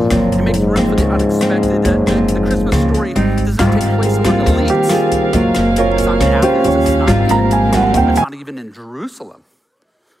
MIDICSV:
0, 0, Header, 1, 7, 480
1, 0, Start_track
1, 0, Key_signature, -4, "major"
1, 0, Tempo, 435730
1, 120, Time_signature, 4, 2, 24, 8
1, 9083, End_track
2, 0, Start_track
2, 0, Title_t, "Violin section"
2, 0, Program_c, 0, 48
2, 3956, Note_on_c, 0, 60, 59
2, 3958, Note_on_c, 0, 77, 69
2, 3962, Note_on_c, 0, 70, 55
2, 5859, Note_off_c, 0, 60, 0
2, 5886, Note_on_c, 0, 58, 64
2, 5887, Note_on_c, 0, 68, 51
2, 7286, Note_off_c, 0, 70, 0
2, 7308, Note_off_c, 0, 58, 0
2, 7309, Note_off_c, 0, 68, 0
2, 7321, Note_on_c, 0, 61, 67
2, 7324, Note_on_c, 0, 67, 66
2, 7795, Note_off_c, 0, 61, 0
2, 7801, Note_on_c, 0, 60, 69
2, 7802, Note_on_c, 0, 70, 57
2, 9083, Note_off_c, 0, 60, 0
2, 9083, Note_off_c, 0, 67, 0
2, 9083, Note_off_c, 0, 70, 0
2, 9083, Note_off_c, 0, 77, 0
2, 9083, End_track
3, 0, Start_track
3, 0, Title_t, "Grand piano"
3, 0, Program_c, 1, 0
3, 4190, Control_c, 1, 64, 127
3, 4467, Note_on_c, 1, 68, 45
3, 4682, Note_on_c, 1, 53, 39
3, 4683, Note_on_c, 1, 67, 36
3, 4687, Note_on_c, 1, 58, 37
3, 4695, Note_on_c, 1, 60, 45
3, 5001, Note_off_c, 1, 53, 0
3, 5002, Note_off_c, 1, 67, 0
3, 5004, Note_off_c, 1, 58, 0
3, 5009, Note_off_c, 1, 60, 0
3, 5131, Note_off_c, 1, 68, 0
3, 5175, Note_on_c, 1, 67, 65
3, 5402, Note_off_c, 1, 67, 0
3, 5423, Note_on_c, 1, 68, 60
3, 5860, Note_off_c, 1, 68, 0
3, 5876, Note_on_c, 1, 56, 36
3, 5881, Note_on_c, 1, 58, 36
3, 5889, Note_on_c, 1, 60, 43
3, 5896, Control_c, 1, 64, 0
3, 6112, Control_c, 1, 64, 127
3, 6198, Note_off_c, 1, 56, 0
3, 6200, Note_off_c, 1, 58, 0
3, 6204, Note_off_c, 1, 60, 0
3, 6381, Note_on_c, 1, 73, 64
3, 6839, Note_on_c, 1, 53, 36
3, 6840, Note_on_c, 1, 56, 29
3, 6843, Note_on_c, 1, 58, 35
3, 6851, Note_on_c, 1, 60, 41
3, 7046, Note_off_c, 1, 73, 0
3, 7055, Note_off_c, 1, 53, 0
3, 7056, Note_off_c, 1, 56, 0
3, 7058, Note_off_c, 1, 58, 0
3, 7062, Note_off_c, 1, 60, 0
3, 7092, Note_on_c, 1, 72, 63
3, 7319, Note_off_c, 1, 72, 0
3, 7325, Note_on_c, 1, 53, 37
3, 7331, Note_on_c, 1, 55, 39
3, 7333, Control_c, 1, 64, 0
3, 7335, Note_on_c, 1, 61, 45
3, 7355, Note_on_c, 1, 73, 62
3, 7506, Control_c, 1, 64, 127
3, 7778, Note_off_c, 1, 53, 0
3, 7781, Note_off_c, 1, 55, 0
3, 7783, Note_off_c, 1, 61, 0
3, 7784, Note_off_c, 1, 73, 0
3, 7813, Control_c, 1, 64, 0
3, 8002, Control_c, 1, 64, 127
3, 8038, Note_on_c, 1, 53, 44
3, 8039, Note_on_c, 1, 55, 41
3, 8046, Note_on_c, 1, 58, 37
3, 8047, Note_on_c, 1, 60, 48
3, 8052, Note_on_c, 1, 82, 78
3, 8278, Note_off_c, 1, 82, 0
3, 8292, Note_on_c, 1, 80, 64
3, 8357, Note_off_c, 1, 53, 0
3, 8358, Note_off_c, 1, 55, 0
3, 8362, Note_off_c, 1, 58, 0
3, 8362, Note_off_c, 1, 60, 0
3, 8518, Note_off_c, 1, 80, 0
3, 8527, Note_on_c, 1, 78, 68
3, 8755, Note_off_c, 1, 78, 0
3, 8782, Note_on_c, 1, 79, 67
3, 9002, Note_off_c, 1, 79, 0
3, 9004, Note_on_c, 1, 80, 85
3, 9083, Note_off_c, 1, 80, 0
3, 9083, End_track
4, 0, Start_track
4, 0, Title_t, "Nylon-string guitar"
4, 0, Program_c, 2, 24
4, 112, Note_on_c, 2, 42, 49
4, 120, Note_on_c, 2, 53, 44
4, 125, Note_on_c, 2, 58, 47
4, 130, Note_on_c, 2, 60, 50
4, 597, Note_off_c, 2, 53, 0
4, 600, Note_off_c, 2, 58, 0
4, 603, Note_off_c, 2, 60, 0
4, 842, Note_on_c, 2, 53, 50
4, 845, Note_on_c, 2, 58, 49
4, 852, Note_on_c, 2, 60, 49
4, 1054, Note_off_c, 2, 42, 0
4, 1086, Note_on_c, 2, 49, 45
4, 1524, Note_off_c, 2, 58, 0
4, 1525, Note_off_c, 2, 53, 0
4, 1529, Note_off_c, 2, 60, 0
4, 1552, Note_on_c, 2, 53, 51
4, 1561, Note_on_c, 2, 58, 55
4, 1565, Note_on_c, 2, 60, 52
4, 2021, Note_off_c, 2, 49, 0
4, 2039, Note_on_c, 2, 42, 49
4, 2239, Note_off_c, 2, 53, 0
4, 2244, Note_off_c, 2, 58, 0
4, 2244, Note_off_c, 2, 60, 0
4, 2270, Note_on_c, 2, 53, 47
4, 2280, Note_on_c, 2, 58, 52
4, 2285, Note_on_c, 2, 60, 56
4, 2958, Note_off_c, 2, 53, 0
4, 2964, Note_off_c, 2, 58, 0
4, 2966, Note_off_c, 2, 60, 0
4, 2978, Note_off_c, 2, 42, 0
4, 2992, Note_on_c, 2, 49, 46
4, 3000, Note_on_c, 2, 53, 48
4, 3000, Note_on_c, 2, 58, 46
4, 3005, Note_on_c, 2, 60, 50
4, 3323, Note_off_c, 2, 53, 0
4, 3324, Note_off_c, 2, 58, 0
4, 3327, Note_off_c, 2, 60, 0
4, 3455, Note_off_c, 2, 49, 0
4, 3474, Note_on_c, 2, 55, 49
4, 3477, Note_on_c, 2, 60, 55
4, 3484, Note_on_c, 2, 63, 51
4, 3788, Note_off_c, 2, 55, 0
4, 3790, Note_off_c, 2, 60, 0
4, 3791, Note_off_c, 2, 63, 0
4, 3954, Note_on_c, 2, 44, 51
4, 3955, Note_on_c, 2, 55, 51
4, 3959, Note_on_c, 2, 65, 57
4, 3962, Note_on_c, 2, 60, 52
4, 4640, Note_off_c, 2, 55, 0
4, 4642, Note_off_c, 2, 60, 0
4, 4643, Note_off_c, 2, 65, 0
4, 4675, Note_on_c, 2, 55, 54
4, 4685, Note_on_c, 2, 60, 53
4, 4685, Note_on_c, 2, 65, 57
4, 4895, Note_off_c, 2, 44, 0
4, 4919, Note_on_c, 2, 51, 44
4, 5361, Note_off_c, 2, 55, 0
4, 5363, Note_off_c, 2, 60, 0
4, 5365, Note_off_c, 2, 65, 0
4, 5386, Note_on_c, 2, 55, 51
4, 5391, Note_on_c, 2, 60, 48
4, 5398, Note_on_c, 2, 65, 53
4, 5836, Note_off_c, 2, 55, 0
4, 5838, Note_off_c, 2, 60, 0
4, 5842, Note_off_c, 2, 65, 0
4, 5856, Note_off_c, 2, 51, 0
4, 5882, Note_on_c, 2, 54, 50
4, 5883, Note_on_c, 2, 60, 44
4, 5885, Note_on_c, 2, 65, 51
4, 5891, Note_on_c, 2, 70, 57
4, 6190, Note_off_c, 2, 60, 0
4, 6192, Note_off_c, 2, 65, 0
4, 6195, Note_off_c, 2, 70, 0
4, 6362, Note_on_c, 2, 60, 47
4, 6365, Note_on_c, 2, 65, 46
4, 6367, Note_on_c, 2, 70, 54
4, 6817, Note_off_c, 2, 54, 0
4, 6828, Note_on_c, 2, 49, 51
4, 6839, Note_off_c, 2, 60, 0
4, 6839, Note_off_c, 2, 65, 0
4, 6841, Note_off_c, 2, 70, 0
4, 7073, Note_on_c, 2, 61, 63
4, 7079, Note_on_c, 2, 67, 64
4, 7081, Note_on_c, 2, 65, 55
4, 7290, Note_off_c, 2, 49, 0
4, 7757, Note_off_c, 2, 61, 0
4, 7759, Note_off_c, 2, 65, 0
4, 7760, Note_off_c, 2, 67, 0
4, 7783, Note_on_c, 2, 44, 50
4, 7787, Note_on_c, 2, 55, 50
4, 7792, Note_on_c, 2, 60, 53
4, 7797, Note_on_c, 2, 65, 61
4, 8268, Note_off_c, 2, 55, 0
4, 8269, Note_off_c, 2, 60, 0
4, 8275, Note_off_c, 2, 65, 0
4, 8517, Note_on_c, 2, 55, 61
4, 8523, Note_on_c, 2, 60, 56
4, 8527, Note_on_c, 2, 65, 60
4, 8726, Note_off_c, 2, 44, 0
4, 8751, Note_on_c, 2, 51, 47
4, 9083, Note_off_c, 2, 51, 0
4, 9083, Note_off_c, 2, 55, 0
4, 9083, Note_off_c, 2, 60, 0
4, 9083, Note_off_c, 2, 65, 0
4, 9083, End_track
5, 0, Start_track
5, 0, Title_t, "Trombone"
5, 0, Program_c, 3, 57
5, 0, Note_on_c, 3, 46, 81
5, 346, Note_off_c, 3, 46, 0
5, 476, Note_on_c, 3, 46, 73
5, 628, Note_on_c, 3, 44, 82
5, 645, Note_off_c, 3, 46, 0
5, 3497, Note_off_c, 3, 44, 0
5, 9083, End_track
6, 0, Start_track
6, 0, Title_t, "Upright bass"
6, 0, Program_c, 4, 32
6, 114, Note_on_c, 4, 30, 77
6, 341, Note_off_c, 4, 30, 0
6, 357, Note_on_c, 4, 30, 70
6, 1036, Note_off_c, 4, 30, 0
6, 1078, Note_on_c, 4, 37, 84
6, 1303, Note_off_c, 4, 37, 0
6, 2036, Note_on_c, 4, 30, 74
6, 2262, Note_off_c, 4, 30, 0
6, 2278, Note_on_c, 4, 30, 70
6, 2957, Note_off_c, 4, 30, 0
6, 2998, Note_on_c, 4, 37, 80
6, 3224, Note_off_c, 4, 37, 0
6, 3476, Note_on_c, 4, 32, 88
6, 3926, Note_off_c, 4, 32, 0
6, 3953, Note_on_c, 4, 32, 83
6, 4181, Note_off_c, 4, 32, 0
6, 4198, Note_on_c, 4, 32, 66
6, 4876, Note_off_c, 4, 32, 0
6, 4916, Note_on_c, 4, 39, 86
6, 5142, Note_off_c, 4, 39, 0
6, 5872, Note_on_c, 4, 30, 84
6, 6100, Note_off_c, 4, 30, 0
6, 6123, Note_on_c, 4, 30, 76
6, 6798, Note_off_c, 4, 30, 0
6, 6835, Note_on_c, 4, 37, 84
6, 7061, Note_off_c, 4, 37, 0
6, 7320, Note_on_c, 4, 39, 95
6, 7766, Note_off_c, 4, 39, 0
6, 7793, Note_on_c, 4, 32, 91
6, 8019, Note_off_c, 4, 32, 0
6, 8037, Note_on_c, 4, 32, 74
6, 8712, Note_off_c, 4, 32, 0
6, 8748, Note_on_c, 4, 39, 94
6, 8975, Note_off_c, 4, 39, 0
6, 9083, End_track
7, 0, Start_track
7, 0, Title_t, "Drums"
7, 115, Note_on_c, 9, 37, 57
7, 115, Note_on_c, 9, 42, 42
7, 116, Note_on_c, 9, 36, 52
7, 226, Note_off_c, 9, 36, 0
7, 226, Note_off_c, 9, 37, 0
7, 226, Note_off_c, 9, 42, 0
7, 355, Note_on_c, 9, 42, 21
7, 465, Note_off_c, 9, 42, 0
7, 593, Note_on_c, 9, 42, 39
7, 703, Note_off_c, 9, 42, 0
7, 836, Note_on_c, 9, 36, 19
7, 836, Note_on_c, 9, 37, 50
7, 836, Note_on_c, 9, 42, 23
7, 946, Note_off_c, 9, 36, 0
7, 946, Note_off_c, 9, 37, 0
7, 946, Note_off_c, 9, 42, 0
7, 1077, Note_on_c, 9, 36, 58
7, 1079, Note_on_c, 9, 42, 45
7, 1187, Note_off_c, 9, 36, 0
7, 1190, Note_off_c, 9, 42, 0
7, 1315, Note_on_c, 9, 42, 24
7, 1425, Note_off_c, 9, 42, 0
7, 1554, Note_on_c, 9, 37, 48
7, 1554, Note_on_c, 9, 42, 38
7, 1664, Note_off_c, 9, 37, 0
7, 1664, Note_off_c, 9, 42, 0
7, 1796, Note_on_c, 9, 42, 26
7, 1797, Note_on_c, 9, 36, 23
7, 1907, Note_off_c, 9, 36, 0
7, 1907, Note_off_c, 9, 42, 0
7, 2037, Note_on_c, 9, 36, 52
7, 2039, Note_on_c, 9, 42, 46
7, 2147, Note_off_c, 9, 36, 0
7, 2149, Note_off_c, 9, 42, 0
7, 2281, Note_on_c, 9, 37, 47
7, 2281, Note_on_c, 9, 42, 26
7, 2391, Note_off_c, 9, 37, 0
7, 2391, Note_off_c, 9, 42, 0
7, 2517, Note_on_c, 9, 42, 34
7, 2627, Note_off_c, 9, 42, 0
7, 2758, Note_on_c, 9, 36, 19
7, 2762, Note_on_c, 9, 42, 25
7, 2868, Note_off_c, 9, 36, 0
7, 2872, Note_off_c, 9, 42, 0
7, 2997, Note_on_c, 9, 36, 54
7, 2997, Note_on_c, 9, 37, 55
7, 2997, Note_on_c, 9, 42, 37
7, 3107, Note_off_c, 9, 36, 0
7, 3108, Note_off_c, 9, 37, 0
7, 3108, Note_off_c, 9, 42, 0
7, 3243, Note_on_c, 9, 42, 23
7, 3353, Note_off_c, 9, 42, 0
7, 3480, Note_on_c, 9, 42, 31
7, 3590, Note_off_c, 9, 42, 0
7, 3717, Note_on_c, 9, 36, 20
7, 3719, Note_on_c, 9, 42, 22
7, 3827, Note_off_c, 9, 36, 0
7, 3830, Note_off_c, 9, 42, 0
7, 3955, Note_on_c, 9, 37, 58
7, 3955, Note_on_c, 9, 42, 58
7, 3956, Note_on_c, 9, 36, 60
7, 4065, Note_off_c, 9, 37, 0
7, 4065, Note_off_c, 9, 42, 0
7, 4066, Note_off_c, 9, 36, 0
7, 4194, Note_on_c, 9, 42, 39
7, 4304, Note_off_c, 9, 42, 0
7, 4436, Note_on_c, 9, 42, 37
7, 4547, Note_off_c, 9, 42, 0
7, 4676, Note_on_c, 9, 36, 20
7, 4677, Note_on_c, 9, 37, 52
7, 4677, Note_on_c, 9, 42, 37
7, 4786, Note_off_c, 9, 36, 0
7, 4787, Note_off_c, 9, 37, 0
7, 4787, Note_off_c, 9, 42, 0
7, 4917, Note_on_c, 9, 36, 54
7, 4920, Note_on_c, 9, 42, 55
7, 5027, Note_off_c, 9, 36, 0
7, 5030, Note_off_c, 9, 42, 0
7, 5155, Note_on_c, 9, 42, 37
7, 5265, Note_off_c, 9, 42, 0
7, 5391, Note_on_c, 9, 37, 49
7, 5391, Note_on_c, 9, 42, 38
7, 5501, Note_off_c, 9, 37, 0
7, 5501, Note_off_c, 9, 42, 0
7, 5637, Note_on_c, 9, 36, 23
7, 5637, Note_on_c, 9, 42, 44
7, 5747, Note_off_c, 9, 36, 0
7, 5747, Note_off_c, 9, 42, 0
7, 5874, Note_on_c, 9, 42, 58
7, 5876, Note_on_c, 9, 36, 59
7, 5984, Note_off_c, 9, 42, 0
7, 5986, Note_off_c, 9, 36, 0
7, 6109, Note_on_c, 9, 37, 52
7, 6109, Note_on_c, 9, 42, 43
7, 6220, Note_off_c, 9, 37, 0
7, 6220, Note_off_c, 9, 42, 0
7, 6349, Note_on_c, 9, 42, 38
7, 6459, Note_off_c, 9, 42, 0
7, 6592, Note_on_c, 9, 42, 41
7, 6596, Note_on_c, 9, 36, 21
7, 6702, Note_off_c, 9, 42, 0
7, 6706, Note_off_c, 9, 36, 0
7, 6836, Note_on_c, 9, 36, 61
7, 6837, Note_on_c, 9, 37, 57
7, 6837, Note_on_c, 9, 42, 58
7, 6946, Note_off_c, 9, 36, 0
7, 6947, Note_off_c, 9, 37, 0
7, 6947, Note_off_c, 9, 42, 0
7, 7077, Note_on_c, 9, 42, 39
7, 7187, Note_off_c, 9, 42, 0
7, 7318, Note_on_c, 9, 42, 35
7, 7428, Note_off_c, 9, 42, 0
7, 7555, Note_on_c, 9, 36, 23
7, 7558, Note_on_c, 9, 42, 38
7, 7665, Note_off_c, 9, 36, 0
7, 7668, Note_off_c, 9, 42, 0
7, 7795, Note_on_c, 9, 36, 57
7, 7798, Note_on_c, 9, 37, 61
7, 7798, Note_on_c, 9, 42, 55
7, 7905, Note_off_c, 9, 36, 0
7, 7908, Note_off_c, 9, 37, 0
7, 7908, Note_off_c, 9, 42, 0
7, 8033, Note_on_c, 9, 42, 41
7, 8143, Note_off_c, 9, 42, 0
7, 8273, Note_on_c, 9, 42, 37
7, 8383, Note_off_c, 9, 42, 0
7, 8511, Note_on_c, 9, 36, 21
7, 8511, Note_on_c, 9, 37, 49
7, 8511, Note_on_c, 9, 42, 43
7, 8621, Note_off_c, 9, 36, 0
7, 8621, Note_off_c, 9, 37, 0
7, 8621, Note_off_c, 9, 42, 0
7, 8748, Note_on_c, 9, 42, 62
7, 8749, Note_on_c, 9, 36, 57
7, 8858, Note_off_c, 9, 42, 0
7, 8859, Note_off_c, 9, 36, 0
7, 8986, Note_on_c, 9, 42, 41
7, 9083, Note_off_c, 9, 42, 0
7, 9083, End_track
0, 0, End_of_file